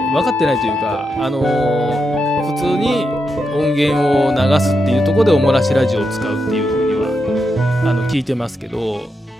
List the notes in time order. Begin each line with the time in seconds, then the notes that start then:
Already playing: A2 C4 C5 A5
0.21 B4
0.44 C5
0.68 E5
0.92 C5 G5
1.16 E4
1.41 D3 F#5
1.66 D4
1.89 D5
2.14 D4 A5
2.37 C5 G5
2.63 C4
2.86 C5
2.91 E5
3.13 B4
3.37 C5 D5
3.63 D5
3.88 C5 F#5
4.14 D4
4.39 G2 E5
4.65 D4
4.91 B3 D5
5.18 D4
5.43 B4 C5
5.70 B3
5.95 A2 B4
6.21 C4
6.47 A3 A4
6.73 C4
7.01 A4 C5
7.28 A3
7.56 B2 B4
7.82 E4